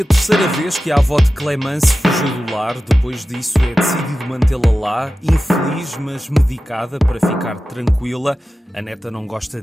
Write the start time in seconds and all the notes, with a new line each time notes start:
0.10 kick, closed hi-hat
0.14 closed hi-hat
0.18 closed hi-hat
0.32 snare, closed hi-hat
0.54 closed hi-hat
0.75 closed hi-hat
0.97 kick, closed hi-hat
1.18 kick, closed hi-hat
1.40 closed hi-hat
1.62 closed hi-hat
1.83 kick, closed hi-hat
1.87 closed hi-hat
1.90 closed hi-hat
2.05 snare, closed hi-hat
2.26 closed hi-hat
2.48 closed hi-hat
2.69 closed hi-hat
2.91 kick, closed hi-hat
3.13 closed hi-hat
3.34 closed hi-hat
3.56 kick, closed hi-hat
3.60 closed hi-hat
3.63 closed hi-hat
3.77 snare, closed hi-hat
3.99 closed hi-hat
4.21 closed hi-hat
4.42 kick, closed hi-hat
4.64 kick, closed hi-hat
4.85 closed hi-hat
5.07 closed hi-hat
5.28 kick, closed hi-hat
5.32 closed hi-hat
5.36 closed hi-hat
5.50 snare, closed hi-hat
5.72 closed hi-hat
5.93 closed hi-hat
6.15 closed hi-hat
6.36 kick, closed hi-hat
6.58 closed hi-hat
6.80 closed hi-hat
7.01 kick, closed hi-hat
7.05 closed hi-hat
7.08 closed hi-hat
7.23 snare, closed hi-hat
7.44 closed hi-hat
7.66 closed hi-hat
7.87 kick, closed hi-hat